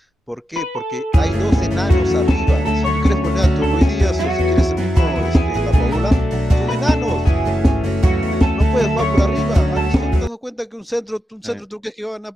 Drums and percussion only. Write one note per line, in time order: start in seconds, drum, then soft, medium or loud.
1.14 kick loud
1.14 closed hi-hat medium
1.33 open hi-hat medium
1.52 kick loud
1.52 snare loud
1.52 closed hi-hat medium
1.71 open hi-hat medium
1.90 kick loud
1.90 closed hi-hat medium
2.10 open hi-hat medium
2.28 kick loud
2.28 snare loud
2.28 closed hi-hat medium
2.48 kick loud
2.48 open hi-hat medium
2.68 closed hi-hat medium
2.86 open hi-hat medium
3.05 kick loud
3.05 snare medium
3.05 closed hi-hat medium
3.25 open hi-hat medium
3.43 kick loud
3.43 closed hi-hat medium
3.64 open hi-hat medium
3.81 kick loud
3.81 snare loud
3.81 closed hi-hat medium
4.00 kick medium
4.00 open hi-hat medium
4.20 closed hi-hat medium
4.39 open hi-hat medium
4.58 kick loud
4.58 snare medium
4.58 closed hi-hat medium
4.77 open hi-hat medium
4.96 kick loud
4.96 closed hi-hat medium
5.16 open hi-hat medium
5.34 kick loud
5.34 snare loud
5.34 closed hi-hat medium
5.54 open hi-hat medium
5.73 kick loud
5.73 closed hi-hat medium
5.92 open hi-hat medium
6.11 kick loud
6.11 snare medium
6.11 closed hi-hat medium
6.31 open hi-hat medium
6.50 kick loud
6.50 closed hi-hat medium
6.71 open hi-hat medium
6.88 kick loud
6.88 snare loud
6.88 closed hi-hat medium
7.08 open hi-hat medium
7.27 kick loud
7.27 closed hi-hat medium
7.46 open hi-hat medium
7.65 kick loud
7.65 snare medium
7.65 closed hi-hat medium
7.84 open hi-hat medium
8.03 kick loud
8.03 closed hi-hat medium
8.22 open hi-hat medium
8.40 kick loud
8.40 snare loud
8.40 closed hi-hat medium
8.60 kick medium
8.60 open hi-hat medium
8.79 closed hi-hat medium
8.98 open hi-hat medium
9.17 kick loud
9.17 snare loud
9.17 closed hi-hat medium
9.37 open hi-hat medium
9.56 kick loud
9.56 closed hi-hat medium
9.76 open hi-hat medium
9.94 kick loud
9.94 snare loud
9.94 closed hi-hat medium
10.13 kick loud
10.13 open hi-hat medium